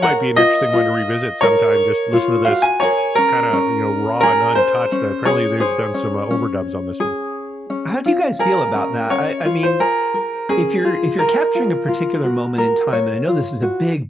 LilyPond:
<<
  \new Staff \with { instrumentName = "Upright piano" } { \time 4/4 \key des \major \tempo 4 = 86 ges''8 ees''4. des''4. f''16 aes''16 | des''8 bes'4. bes'8 c''4 des''8~ | des''2.~ des''8 r8 | bes'4 des''8. c''16 bes'4 aes'4 |
bes'2. r4 | }
  \new Staff \with { instrumentName = "Ukulele" } { \time 4/4 \key des \major <bes' des''>8 f'8 f'4 bes'4 f'8 ges'8 | <aes' bes'>8 des'8 des'4 aes'4 des'8 aes'8 | <aes' c''>8 des'8 des'4 aes'4 des'8 f'8 | aes'8 des'8 des'8 f'8 aes'8 bes'8 des'8 f'8 |
bes'8 f'8 f'8 ges'8 bes'8 des''8 f'8 ges'8 | }
>>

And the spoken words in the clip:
might be an interesting one to revisit sometime. Just listen to this kind of you know raw and untouched. apparently, they've done some overdubs on this one. How do you guys feel about that? I, I mean, if you're if you're capturing a particular moment in time and i know this is a big